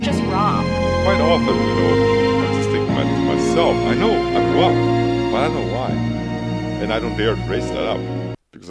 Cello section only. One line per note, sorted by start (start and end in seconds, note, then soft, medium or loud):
0.09 0.54 A#3 medium
0.54 1.01 G#3 medium
1.01 1.46 A#3 medium
1.48 2.88 C4 loud
2.88 3.36 C#4 medium
3.37 3.86 A#3 medium
3.86 4.36 C4 medium
4.36 4.86 C#4 medium
4.86 5.37 A#3 medium
5.36 5.89 G#3 medium
5.89 8.28 F#3 medium